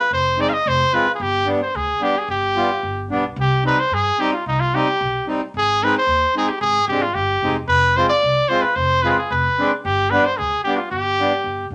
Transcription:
Already playing: B4
0.11 F1 C5
0.38 G#3 C4 D#4 D5
0.49 F5
0.53 D#5
0.66 F1 C5
0.93 G#3 C4 F4 B4
1.15 G#4
1.20 G1 G4
1.46 G3 B3 D4
1.62 C5
1.75 D2 G#4
2.01 G3 B3 D4 G4
2.18 G#4
2.28 G1 G4
2.56 G3 B3 F4
2.83 G1
3.10 B1 G3 B3 D4
3.36 C2
3.40 G4
3.64 G3 C4 D#4 B4
3.80 C5
3.91 G2 G#4
4.19 G3 C4 D#4 G4
4.33 F4
4.46 C2 D#4
4.60 F4
4.74 G3 C4 D#4 G4
5.01 B1
5.27 G3 C4 D#4
5.54 G#1 G#4
5.83 G#3 C4 D#4 B4
5.98 C5
6.07 D#2
6.36 G#3 C4 D#4 G#4
6.49 G4
6.61 G#1 G#4
6.88 G#1 G#3 C4 D4 G4
7.02 F4
7.14 G1 G4
7.42 F1 G#3 C4 D#4
7.68 F1 B4
7.96 G#3 C4 F4 C5
8.09 D5
8.23 C2
8.48 G#3 C4 F4 C5
8.62 B4
8.75 F1 C5
9.02 G#3 C4 F4 G#4 B4
9.09 B4
9.18 G#4
9.30 F1 B4
9.58 G#3 C4 D4
9.85 G1 G4
10.10 G3 B3 D4 B4
10.26 C5
10.37 D2 G#4
10.64 G3 B3 D4 G4
10.77 F4
10.91 G1 G4
11.20 G3 B3 D4
11.44 G1
11.70 F1

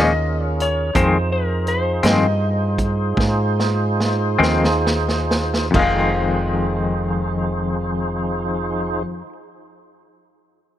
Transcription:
Already playing: D#2 A#2 F3 G#3 C#4 F4 G#4 A#4 D#5
0.45 C#5
0.60 C#5, closed hi-hat
0.93 F2 D#3 G#3 C4 D#4 F4 G#4 C5, kick, closed hi-hat
1.32 A#4
1.67 C5, closed hi-hat
2.03 F2 G2 D#3 G#3 C4 D#5, snare, closed hi-hat
2.78 kick, closed hi-hat
3.17 G#2, kick, snare
3.60 snare
4.00 snare
4.39 D#2 F2 D#3 G#3 C4
4.43 snare
4.64 snare
4.87 snare
5.09 snare
5.31 snare
5.54 snare
5.71 F1 F2 D#4 F4 G#4 C5, kick, crash
5.76 D#3 G#3 F5
5.82 C4

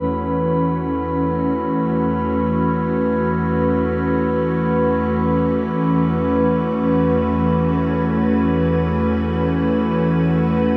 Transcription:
Already playing: E2 E3 A3 C#4 F#4 B4 B5

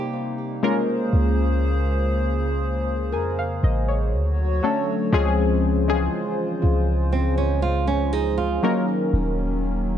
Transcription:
Already playing: C3 G3 A#3 D#4 G4 C5
0.63 C#3 G#3 A#3 C#4 F4 G#4 A#4 C5
1.13 C#2
3.12 F2 A#4 G#5
3.39 F5
3.63 A1 D#5
3.88 C#5
4.12 D2 D3 F#3 F#4 C#5
4.63 F#3 A3 C#4 D4 A4
5.12 C#2 C#3 F3 G#3 C4 C#4 F4 G#4 C5
5.88 E3 G#3 C4 C#4 G#4
5.94 F3
6.62 C#2 F4
7.12 C4
7.38 C#4
7.62 F4
7.87 C#4
8.13 D#4 G#4
8.38 F4
8.62 D#3 F#3 A#3 C#4 D#4 A#4
9.13 D#1

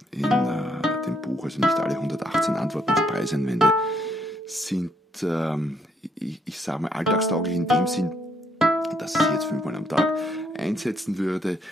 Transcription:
0.24 D#4
0.31 B3
0.84 D#4
1.63 E4
2.34 E4
2.88 A4
2.97 G#4
3.61 A4
7.06 A3
7.70 B3
8.61 E4
9.15 E4
9.20 D#4
9.97 D#4
10.42 E4

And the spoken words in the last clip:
in äh, dem Buch, also nicht alle 118 Antworten auf Preiseinwände, sind, ähm, ich, ich sage mal, alltagstauglich in dem Sinn, dass ich sie jetzt fünfmal am Tag einsetzen würde.